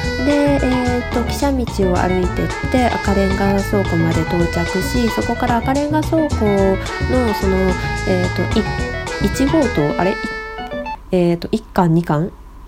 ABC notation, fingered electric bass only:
X:1
M:4/4
L:1/16
Q:1/4=110
K:A
V:1 name="Fingered electric bass" clef=bass
E,,,2 z B,,,2 z E,,,2 D,,2 C,,2 B,,,2 z2 | A,,,2 z E,,2 z C,,2 A,,,3 A,,3 =F,,,2 | E,,,2 z B,,,2 z E,,,2 D,,2 z B,,2 z E,, z | A,,,2 z E,,2 z C,,2 A,,,3 A,,3 B,,,2 |
E,,,2 z B,,,2 z E,,, z8 z |]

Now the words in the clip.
で、えっと汽車道を歩いてって赤レンガ倉庫まで到着しそこから赤レンガ倉庫のその、えっと 1号棟あれ？い えー、と1巻2巻